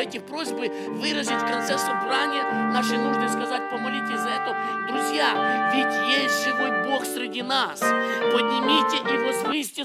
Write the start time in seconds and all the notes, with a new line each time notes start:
0.05 G1 G3
0.46 D4 G4 A#4
0.86 D2 D3
1.26 A#3 D4 G4 A#4
1.67 G1 G3
2.07 D4 G4 A#4
2.48 D2 D3
2.89 D4 G4 A#4
3.29 D4 G4 A#4
3.71 D2 D3
4.12 D4 A4 F#5
4.54 A1
4.94 D4 A4 F#5
5.35 D2 D3 G4 D5
5.75 D4 A4 F#5
6.17 A1 A3
6.58 D4 A4 F#5
6.99 D4 F#4 A4
7.40 G1 G3
7.81 A#3 G4 A#4 C5 D#5
8.21 D2 D3 A#4 D5
8.62 A#3 D4 G4 A4 C5
9.03 G1 G3 G4 A#4
9.43 A#3 D4 F#4 A4